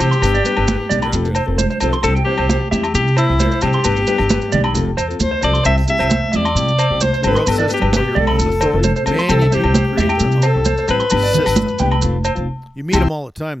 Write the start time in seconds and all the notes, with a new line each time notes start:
0.00 E3 C4 E4 G4, low agogo, maracas
0.11 C6, maracas
0.22 G1 G3 B3 D4 G4 B4, muted conga, low agogo, maracas
0.34 D5, maracas
0.44 G3 B3 D4 G4 B4, muted conga, maracas
0.55 G1 B3 D4 G4 B4, low agogo
0.68 high conga, maracas
0.89 B1 G3 B3 D4 G4 D5, high conga, low conga, maracas
1.02 B5, low agogo, maracas
1.12 F1 F3 C4 F4 A4, muted conga, maracas
1.25 maracas
1.35 C5, low agogo, maracas
1.46 F1 C4 A4, muted clean electric guitar stroke
1.58 C5, high conga, maracas
1.70 C5, maracas
1.80 B1 F3 C4 F4 A4 C5, muted conga, low agogo, maracas
1.93 C6, maracas
2.03 C2 G3 C4 E4 G4 A4 C5, muted conga, low agogo, maracas
2.15 G5, maracas
2.24 G3 C4 E4 G4 C5, muted conga
2.29 G4
2.38 C2 C4 E4 G4 C5, low agogo
2.49 C5, high conga, maracas
2.71 E2 G3 C4 E4 G4 E5, high conga, maracas
2.83 muted clean electric guitar stroke, low agogo, maracas
2.93 C3 G3 C4 E4 G4, muted conga, maracas
3.07 maracas
3.17 E4 C5, low agogo, maracas
3.29 C2 C4 G4, muted clean electric guitar stroke
3.40 C5, high conga, maracas
3.51 C5, maracas
3.61 C3 G3 C4 E4 G4 C5, muted conga, low agogo, maracas
3.73 C6, maracas
3.84 G1 B3 G4 B4, muted clean electric guitar stroke, muted conga, low agogo, maracas
3.96 maracas
4.07 G3 B3 D4 G4 B4, muted conga, maracas
4.18 G1 B3 D4 G4, muted clean electric guitar stroke, low agogo
4.29 B4, high conga, maracas
4.41 maracas
4.51 B1 G3 B3 D4 G4 D5, high conga, low conga, maracas
4.64 B5, low agogo
4.74 F1 F3 C4 F4 A4, muted conga, maracas
4.97 E2 C5, low agogo, maracas
5.08 C4 F4 A4, maracas
5.19 D2 C5, high conga, maracas
5.31 C5
5.41 C2 F3 C4 F4 A4 C5 D5, muted conga, low agogo, maracas
5.53 C6, maracas
5.64 C2 G3 C4 E4 G4 C5 E5, muted conga, low agogo, maracas
5.76 E5, maracas
5.87 G3 C4 E4 G4 E5, muted conga, maracas
5.99 C2 C4 E4 G4 C5, low agogo
6.09 C5, high conga, maracas
6.32 E2 G3 C4 E4 D5 E5, high conga, maracas
6.36 G4
6.45 C6, low agogo, maracas
6.55 C3 G3 C4 E4 G4, muted conga, maracas
6.68 maracas
6.78 C5, low agogo, maracas
6.90 C2 E4 G4
6.94 C4
7.01 C5, high conga, maracas
7.13 C5, maracas
7.23 G#1 G3 C4 E4 G4 C5, muted conga, low agogo, maracas
7.27 B4
7.35 C6, maracas
7.46 G1 B3 D4 G4 B4, muted conga, low agogo, maracas
7.50 A4
7.58 D5, maracas
7.68 B3 D4 G4 B4, muted conga, maracas
7.73 G4
7.80 G1 D4 G4 B4, low agogo
7.93 G4 B4, high conga, maracas
8.14 B1 B3 G4 D5, muted clean electric guitar stroke, high conga, low conga
8.19 A4
8.27 B5, low agogo
8.37 F1 C4 F4 A4, muted clean electric guitar stroke, muted conga, maracas
8.51 maracas
8.61 C5, low agogo, maracas
8.71 F1 C4 F4 A4
8.83 C5, high conga, maracas
8.96 C5, maracas
9.05 F2 F3 C4 F4 A4 C5, muted conga, low agogo, maracas
9.19 C6, maracas
9.27 C2 G3 C4 G4 A4 C5, muted clean electric guitar stroke, muted conga, low agogo, maracas
9.41 E5, maracas
9.50 G3 C4 E4 G4 C5, muted conga, maracas
9.62 C2 C4 E4 G4 C5, low agogo
9.74 C5, high conga, maracas
9.96 E2 G3 C4 E4 G4 E5, high conga, maracas
10.00 G4
10.09 G5, low agogo, maracas
10.19 C3 G3 C4 E4 G4, muted conga, maracas
10.32 maracas
10.42 C5, low agogo, maracas
10.47 A4
10.54 C2 C4 E4 G4
10.65 C5, high conga, maracas
10.78 C5, maracas
10.88 A1 G3 C4 E4 G4 B4 C5, muted conga, low agogo, maracas
11.00 C6, maracas
11.10 G1 B3 D4 G4 B4, muted conga, low agogo, maracas
11.22 D5, maracas
11.33 B3 D4 G4 B4, muted conga, low conga, maracas
11.45 G1 D4 G4 B4, low agogo, maracas
11.56 B4, high conga, maracas
11.68 maracas
11.79 C2 B3 D4 G5, high conga, low conga, maracas
11.83 G4
11.91 B5, low agogo
12.01 F1 A3 C4 F4, muted conga, maracas
12.24 C5, low agogo, maracas
12.35 F1 C4 F4, maracas
12.92 C2 E3 C4 E4 G4 E5 G5 C6, muted conga, low agogo, maracas